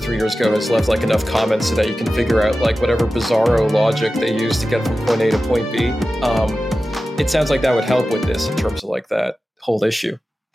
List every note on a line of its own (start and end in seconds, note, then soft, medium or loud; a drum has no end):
0.00 0.19 G1 loud
0.00 0.40 D3 medium
0.00 0.43 G3 loud
0.00 0.44 A#3 loud
0.00 2.26 A#3 medium
0.00 0.46 D4 loud
0.00 2.26 G4 medium
0.00 0.46 A4 loud
0.00 0.46 A#4 loud
0.00 0.17 D5 medium
0.00 0.40 A5 medium
0.20 0.40 F#5 medium
0.20 closed hi-hat medium
0.43 2.28 D#3 medium
0.43 0.89 G3 loud
0.43 0.89 A#3 loud
0.43 0.90 D#4 loud
0.43 2.28 A#4 medium
0.43 0.90 A#4 loud
0.43 0.63 C5 loud
0.43 closed hi-hat medium
0.55 closed hi-hat medium
0.67 0.87 D5 medium
0.67 closed hi-hat medium
0.79 1.03 D#2 loud
0.79 kick loud
0.79 closed hi-hat medium
0.90 1.23 C5 medium
0.90 closed hi-hat medium
0.96 closed hi-hat medium
1.02 1.13 D#3 loud
1.02 closed hi-hat medium
1.08 closed hi-hat soft
1.12 1.36 D#2 loud
1.12 1.43 G3 medium
1.12 1.44 A#3 medium
1.12 1.44 D#4 medium
1.12 1.44 A#4 loud
1.12 kick medium
1.12 closed hi-hat medium
1.25 1.58 A#4 medium
1.25 closed hi-hat medium
1.36 clap loud
1.36 closed hi-hat medium
1.48 closed hi-hat medium
1.59 1.82 D#2 loud
1.59 1.90 G3 medium
1.59 1.90 A#3 medium
1.59 1.91 D#4 medium
1.59 1.91 A#4 loud
1.59 1.80 C5 medium
1.59 closed hi-hat soft
1.68 closed hi-hat medium
1.75 closed hi-hat medium
1.83 2.03 D5 medium
1.83 closed hi-hat medium
2.05 2.29 D#2 loud
2.05 2.21 G3 medium
2.05 2.21 A#3 medium
2.05 2.22 D#4 medium
2.05 2.22 A#4 loud
2.05 2.26 D#5 medium
2.05 kick medium
2.05 closed hi-hat medium
2.29 2.63 D2 loud
2.29 2.74 D3 loud
2.29 7.84 D3 medium
2.29 2.75 A3 medium
2.29 5.98 C4 medium
2.29 2.75 C4 loud
2.29 5.98 F#4 medium
2.29 2.76 F#4 loud
2.29 2.50 C5 loud
2.29 5.98 A5 medium
2.29 kick loud
2.29 closed hi-hat medium
2.42 closed hi-hat medium
2.53 2.73 D5 medium
2.53 closed hi-hat medium
2.65 2.98 D2 loud
2.65 kick loud
2.65 closed hi-hat medium
2.76 3.09 C5 medium
2.76 closed hi-hat medium
2.98 3.22 D2 loud
2.98 3.59 D3 medium
2.98 3.60 F#3 medium
2.98 3.60 C4 medium
2.98 3.61 F#4 loud
2.98 kick medium
2.98 closed hi-hat medium
3.11 3.44 A#4 medium
3.11 closed hi-hat medium
3.23 clap loud
3.23 closed hi-hat medium
3.34 closed hi-hat medium
3.46 4.02 D3 loud
3.46 3.66 C5 medium
3.46 kick loud
3.46 closed hi-hat medium
3.58 closed hi-hat medium
3.69 3.89 D5 medium
3.69 closed hi-hat medium
3.92 4.12 F#5 medium
3.92 closed hi-hat medium
4.15 4.61 D3 loud
4.15 4.61 A3 loud
4.15 4.61 C4 loud
4.15 4.62 F#4 loud
4.15 4.36 C5 loud
4.15 closed hi-hat medium
4.28 closed hi-hat medium
4.39 4.59 D5 medium
4.39 closed hi-hat medium
4.51 4.84 A2 loud
4.51 kick loud
4.51 closed hi-hat medium
4.62 4.95 C5 medium
4.62 closed hi-hat medium
4.84 5.08 A2 loud
4.84 5.15 D3 medium
4.84 5.16 A3 medium
4.84 5.16 C4 medium
4.84 5.16 F#4 loud
4.84 kick loud
4.84 closed hi-hat medium
4.97 5.30 A#4 medium
4.97 closed hi-hat medium
5.09 clap loud
5.09 closed hi-hat medium
5.20 closed hi-hat medium
5.32 5.54 D2 loud
5.32 5.62 D3 medium
5.32 5.63 A3 medium
5.32 5.63 C4 medium
5.32 5.64 F#4 loud
5.32 5.52 C5 medium
5.32 kick loud
5.32 clap medium
5.32 closed hi-hat medium
5.44 closed hi-hat medium
5.55 5.75 D5 medium
5.55 closed hi-hat medium
5.76 6.01 D2 loud
5.76 5.92 D3 medium
5.76 5.93 A3 medium
5.76 5.93 C4 medium
5.76 5.94 F#4 loud
5.76 5.98 F#5 medium
5.76 kick medium
5.76 closed hi-hat medium
6.00 6.35 G1 loud
6.00 6.46 G3 loud
6.00 6.47 A#3 loud
6.00 8.79 A#3 medium
6.00 6.47 D4 loud
6.00 7.86 G4 medium
6.00 6.48 A4 loud
6.00 6.22 A#4 loud
6.00 7.86 A5 medium
6.00 kick loud
6.00 closed hi-hat medium
6.14 closed hi-hat medium
6.25 6.45 D5 medium
6.25 closed hi-hat medium
6.37 6.70 G1 loud
6.37 kick loud
6.37 closed hi-hat medium
6.48 6.81 C5 medium
6.48 closed hi-hat medium
6.71 6.94 G1 loud
6.71 7.32 G3 medium
6.71 7.32 A#3 medium
6.71 7.32 D4 medium
6.71 7.33 A#4 loud
6.71 kick loud
6.71 closed hi-hat medium
6.83 7.16 A#4 medium
6.83 closed hi-hat medium
6.95 clap loud
6.95 closed hi-hat medium
7.06 closed hi-hat medium
7.18 7.63 G1 loud
7.18 7.38 C5 medium
7.18 kick loud
7.18 closed hi-hat medium
7.30 closed hi-hat medium
7.41 7.61 D5 medium
7.41 closed hi-hat medium
7.64 7.84 F#5 medium
7.64 closed hi-hat medium
7.88 8.79 D#3 medium
7.88 8.33 G3 loud
7.88 8.33 A#3 loud
7.88 8.34 D#4 loud
7.88 8.79 G4 medium
7.88 8.79 A#4 medium
7.88 8.34 A#4 loud
7.88 8.08 C5 loud
7.88 closed hi-hat medium
8.00 closed hi-hat medium
8.11 8.31 D5 medium
8.11 closed hi-hat medium
8.23 8.48 D#2 loud
8.23 kick loud
8.23 closed hi-hat medium
8.34 8.67 C5 medium
8.34 closed hi-hat medium
8.40 closed hi-hat medium
8.46 8.57 D#3 loud
8.46 closed hi-hat medium
8.52 closed hi-hat soft
8.57 8.79 D#2 loud
8.57 8.79 G3 medium
8.57 8.79 A#3 medium
8.57 8.79 D#4 medium
8.57 8.79 A#4 loud
8.57 kick medium
8.57 closed hi-hat medium
8.69 8.79 A#4 medium
8.69 closed hi-hat medium